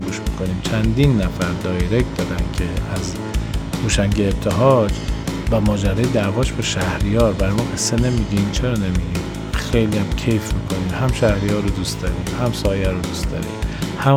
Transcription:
0.07 fingered electric bass A2, ride
0.26 fingered electric bass A1, kick, ride
0.45 fingered electric bass A1, ride
0.64 fingered electric bass A1, snare, ride
0.84 fingered electric bass A1, kick, ride
1.03 fingered electric bass A1, kick, ride
1.23 fingered electric bass A1, kick, ride
1.40 fingered electric bass A1, snare, ride
1.59 fingered electric bass A2, ride
1.80 fingered electric bass A1, kick, crash
2.00 fingered electric bass A1, kick, ride
2.18 fingered electric bass A1, snare, ride
2.38 fingered electric bass A1, kick, ride
2.58 fingered electric bass A1, kick, ride
2.77 fingered electric bass A1, kick, ride
2.96 fingered electric bass A1, snare, ride
3.15 fingered electric bass A2, ride
3.34 fingered electric bass A1, kick, ride
3.54 fingered electric bass A1, kick, ride
3.72 fingered electric bass A1, snare, ride
3.92 fingered electric bass A1, kick, ride
4.12 fingered electric bass A1, kick, ride
4.31 fingered electric bass A1, kick, ride
4.50 fingered electric bass A1, snare, ride
4.68 fingered electric bass A2, ride
4.89 fingered electric bass A1, kick, crash
5.08 fingered electric bass A1, kick, ride
5.26 fingered electric bass A1, snare, ride
5.47 fingered electric bass A1, kick, ride
5.66 fingered electric bass A1, kick, ride
5.85 fingered electric bass A1, kick, ride
5.95 snare
6.03 fingered electric bass A1, snare, ride
6.23 fingered electric bass A2, ride
6.43 fingered electric bass A1, kick, ride
6.62 fingered electric bass A1, ride
6.81 fingered electric bass A1, snare, ride
7.00 fingered electric bass A1, kick, ride
7.20 fingered electric bass A1, kick, ride
7.39 fingered electric bass A1, kick, ride
7.49 snare
7.58 fingered electric bass A1, snare, ride
7.78 fingered electric bass A2, ride
7.98 fingered electric bass A1, kick, crash
8.17 fingered electric bass A1, kick, ride
8.36 fingered electric bass A1, snare, ride
8.56 fingered electric bass A1, kick, ride
8.75 fingered electric bass A1, ride
8.95 fingered electric bass A1, kick, ride
9.13 fingered electric bass A1, snare, ride
9.34 fingered electric bass A1, ride
9.53 fingered electric bass A1, kick, ride
9.73 fingered electric bass E2, kick, ride
9.92 fingered electric bass E2, snare, ride
10.12 fingered electric bass A1, kick, ride
10.30 fingered electric bass A2, ride
10.50 fingered electric bass A1, kick, ride
10.70 fingered electric bass A1, snare, ride
10.89 fingered electric bass A1, ride
11.09 fingered electric bass A1, kick, crash
11.29 fingered electric bass A1, kick, ride
11.48 fingered electric bass A1, snare, ride
11.68 fingered electric bass A1, kick, ride
11.86 fingered electric bass A1, ride
12.07 fingered electric bass A1, kick, ride
12.25 fingered electric bass A1, snare, ride
12.46 fingered electric bass A1, ride
12.65 fingered electric bass A1, kick, ride
12.84 fingered electric bass E2, kick, ride
13.03 fingered electric bass E2, snare, ride
13.23 fingered electric bass A1, kick, ride
13.42 fingered electric bass A2, ride
13.62 fingered electric bass A1, kick, ride
13.80 fingered electric bass A1, snare, ride
13.99 fingered electric bass A1, ride

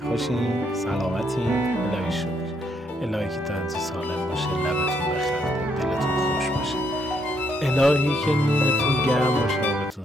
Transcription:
Already playing: grand piano D2, cello D4, violin F#4
0.06 grand piano F#4 A4
0.20 cello C4
0.33 grand piano G2, cello B3, violin G4
0.61 grand piano D4 G4, cello D4
0.90 grand piano C2, violin E4
1.17 grand piano E4 G4, violin A4
1.46 grand piano B1, cello B3
1.75 cello F#3, grand piano D#4 B4
2.03 grand piano E2, cello E3, violin G4
2.32 grand piano G3
2.61 violin G4, grand piano B4
2.88 grand piano E4, violin A4
3.18 grand piano E2, cello G4
3.36 grand piano G3
3.55 grand piano B4
3.74 cello E4, grand piano E5, violin A5
3.94 grand piano G4
4.02 violin B5
4.14 grand piano B4, violin G5
4.31 grand piano D2, cello F#4, violin A5
4.45 violin B5
4.51 grand piano F#3
4.59 violin C6
4.70 grand piano B4
4.74 violin E6
4.87 cello B4, grand piano F#5, violin D6
5.01 violin A5
5.06 grand piano F#4
5.15 violin F#5
5.24 grand piano B4
5.43 grand piano C2, cello A4
5.62 grand piano A3
5.70 cello G4
5.80 grand piano E4 E5
5.97 grand piano C#2, cello F#4, violin A#5
6.17 grand piano F#3
6.37 grand piano F#4 E5
6.53 grand piano B1, cello D#4, violin B5
6.74 grand piano F#3
6.92 grand piano D#5
7.11 grand piano F#5
7.25 violin C6
7.29 grand piano F#4
7.39 violin E6
7.49 grand piano D#5, violin D#6
7.67 grand piano E2, violin E6
7.87 grand piano G3
8.06 grand piano E4 B4, violin D6
8.23 grand piano A2, cello E4, violin C6
8.42 grand piano A3
8.51 violin E6
8.60 grand piano E4 C5
8.79 grand piano D2, cello F#4, violin D6
8.99 grand piano A3
9.07 violin B5
9.16 grand piano F#4 C5
9.21 violin C6
9.35 grand piano G2, cello G4, violin B5
9.49 violin C6
9.55 grand piano G3
9.63 violin D6
9.73 grand piano G4 B4

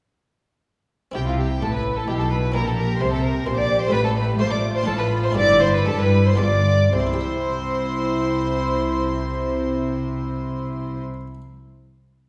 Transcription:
1.11 double bass section C2, harpsichord C3 C4 E4, cello section C3, viola section E4, violin section G4 G5, violin G4
1.27 violin section F4 F5, violin F4
1.38 violin section G4 G5, violin G4
1.61 double bass section A1, cello section A2, harpsichord A2, viola section E4, violin section A4 A5, violin A4
1.72 violin section B4 B5, violin B4
1.97 violin section A4 A5, violin A4
2.08 double bass section B1, harpsichord B2, cello section B2, violin G4, violin section G4 G5
2.19 violin A4, violin section A4 A5
2.30 violin section B4 B5, violin B4
2.52 double bass section A#1, cello section A#2, harpsichord A#2 C4 E4, viola section G4, violin A#4, violin section A#4 A#5
2.66 violin section A4 A5, violin A4
2.76 violin A#4, violin section A#4 A#5
3.00 double bass section C2, cello section C3, harpsichord C3, violin section C5 C6, violin C5
3.11 violin A4, violin section A4 A5
3.23 violin A#4, violin section A#4 A#5
3.45 double bass section A#1, cello section A#2, harpsichord A#2, viola section G4, violin C5, violin section C5 C6
3.57 violin D5, violin section D5 D6
3.81 violin section C5 C6, violin C5
3.88 harpsichord A3 C4 F4, violin B4, violin section B5
3.92 double bass section A1, harpsichord A2, cello section A2, violin section B4
4.05 violin A4, violin section A4 A5
4.16 violin section B4 B5, violin B4
4.39 double bass section A2, cello section A3, harpsichord A3, viola section F4, violin section C5 C6, violin C5
4.50 violin D5, violin section D5 D6
4.74 violin section C5 C6, violin C5
4.83 cello section A2, harpsichord C4 D4 F4, violin section A4, violin A4
4.87 double bass section A1, harpsichord A2, viola section F4, violin section A5
4.98 violin B4, violin section B4 B5
5.23 violin section C5 C6, violin C5
5.31 harpsichord C4 E4 G4, violin section D5
5.35 double bass section G1, cello section G2, harpsichord G2, viola section E4, violin D5, violin section D6
5.60 violin section C5 C6, violin C5
5.73 violin section B4 B5, violin B4
5.85 double bass section G2, harpsichord G3, cello section G3, viola section E4, violin section A4 A5, violin A4
5.98 violin section B4 B5, violin B4
6.26 violin C5, violin section C5 C6
6.34 harpsichord B3 F4 G4
6.38 double bass section G1, cello section G2, harpsichord G2, viola section F4, violin D5, violin section D5 D6
6.93 double bass section C2, harpsichord C3, cello section C3, viola section E4, violin C5, violin section C5 C6
7.00 harpsichord C4
7.07 harpsichord E4
7.14 harpsichord G4
7.21 harpsichord E5

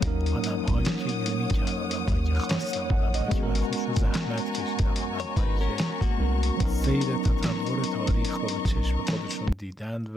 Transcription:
0.00 analog synth bass D#2, tine electric piano F#3 A#3 C#4, string section C#5 F#5 D#6, kick, closed hi-hat
0.05 tine electric piano D#4 A#4
0.26 closed hi-hat
0.44 closed hi-hat
0.68 analog synth bass C#2, kick, closed hi-hat
0.85 snare, closed hi-hat
1.09 closed hi-hat
1.26 closed hi-hat
1.50 kick, closed hi-hat
1.67 closed hi-hat
1.91 closed hi-hat
2.08 analog synth bass D#2, kick, closed hi-hat
2.49 tine electric piano C#5, snare, closed hi-hat
2.73 closed hi-hat
2.90 analog synth bass A1, tine electric piano F#5, kick
3.14 tine electric piano D#5, closed hi-hat
3.28 analog synth bass G#1, tine electric piano G#3 B3, string section G#5 A#5 C#6, kick, closed hi-hat
3.32 tine electric piano C#4 F#4
3.37 tine electric piano G#4
3.43 tine electric piano A#4
3.55 closed hi-hat
3.73 closed hi-hat
3.96 analog synth bass F#1, kick, closed hi-hat
4.14 snare, closed hi-hat
4.38 closed hi-hat
4.55 closed hi-hat
4.79 kick, closed hi-hat
4.96 closed hi-hat
5.20 clean electric guitar C#5, closed hi-hat
5.36 analog synth bass G#1, clean electric guitar D#4 B4, kick, closed hi-hat
5.61 clean electric guitar C#4 A#4
5.78 snare, closed hi-hat
6.01 clean electric guitar A#3 F#4, kick, closed hi-hat
6.18 analog synth bass C2, tine electric piano G#3 B3 C#4 F#4
6.22 tine electric piano A#4
6.43 closed hi-hat
6.56 analog synth bass B1, tine electric piano F#3 B3, string section D#5, kick, closed hi-hat
6.61 tine electric piano C#4 D#4
6.65 tine electric piano A#4
6.84 closed hi-hat
7.01 closed hi-hat
7.25 analog synth bass A#1, kick, closed hi-hat
7.43 snare, closed hi-hat
7.66 closed hi-hat
7.84 closed hi-hat
8.07 kick, closed hi-hat
8.25 closed hi-hat
8.48 closed hi-hat
8.65 analog synth bass B1, kick, closed hi-hat
9.07 snare, closed hi-hat
9.31 closed hi-hat
9.48 analog synth bass D2, kick

